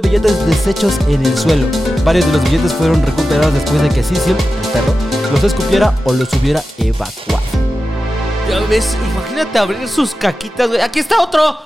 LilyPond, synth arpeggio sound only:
\new Staff \with { instrumentName = "Synth arpeggio sound" } { \time 4/4 \key a \minor \tempo 4 = 124 e'16 a16 a16 a16 e'16 a16 a16 c'16 a16 a16 c'16 a16 a16 c'16 a16 b16 | a16 a16 c'16 a16 a16 b16 a16 a16 e'16 a16 d'16 a16 a16 e'16 a16 a16 | e'16 a16 a16 a16 e'16 a16 a16 c'16 a16 a16 c'16 a16 a16 c'16 a16 b16 | r2. r8 c'8~ |
c'1~ | c'1 | }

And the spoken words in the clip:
billetes deshechos en el suelo. Varios de los billetes fueron recuperados después de que Cecil, el perro, los escupiera o los hubiera evacuado. Ya ves, imagínate abrir sus caquitas, güey. Aquí está otro.